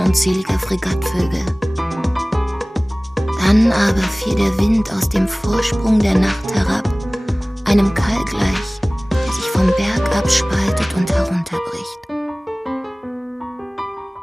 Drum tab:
CC |----------------|----------------|----------------|----------------|
HH |--x---x---x---x-|--x---x---x---x-|--x---x---x---x-|--x---x---x---x-|
SH |xxxxxxxxxxxxxxxx|xxxxxxxxxxxxxxxx|xxxxxxxxxxxxxxxx|xxxxxxxxxxxxxxxx|
CP |----------------|------------x---|------------x---|------------x---|
SD |----r--r---r----|--r---r----r----|----r--r---r----|--r---r----r----|
BD |o--o------o---o-|o--o----o--o----|o--o------o---o-|o--o----o--o--o-|

CC |x---------------|
HH |--x---x---x---x-|
SH |xxxxxxxxxxxxxxxx|
CP |------------x---|
SD |----r--r---r----|
BD |o--o------o---o-|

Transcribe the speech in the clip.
unzähliger Fregattvögel. Dann aber fiel der Wind aus dem Vorsprung der Nacht herab, einem Kall gleich, der sich vom Berg abspaltet und herunterbricht.